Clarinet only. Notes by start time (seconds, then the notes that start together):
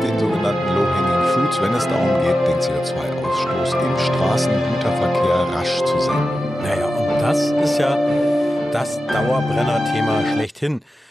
Already playing: A4
0.30 G#4
1.78 E5
2.26 D5
3.24 C5
3.48 E5
3.73 D5
5.17 C5
6.11 D5
9.09 G5